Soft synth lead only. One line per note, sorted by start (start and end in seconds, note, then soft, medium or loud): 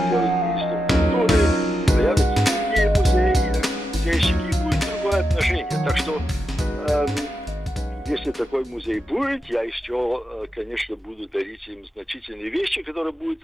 0.00 0.14 G#5 loud
0.12 0.43 F#5 loud
0.42 0.63 F5 loud
0.61 1.49 D#5 medium
2.19 2.50 F#5 loud
2.49 2.80 F5 loud
2.78 2.99 D#5 loud
2.97 3.95 F#5 loud
4.53 4.84 F5 loud
4.82 5.43 D#5 medium
5.41 6.29 F#5 loud
6.89 7.16 F#5 loud
7.18 7.49 F5 loud
7.48 7.66 D#5 loud
7.67 8.61 F#5 loud
9.23 9.78 F5 loud
9.82 10.96 D#5 loud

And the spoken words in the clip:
сделают министром культуры, появятся другие музеи, э, музейщики, и будет другое отношение. Так что эм, если такой музей будет, я еще, э, конечно, буду дарить им значительные вещи, которые будут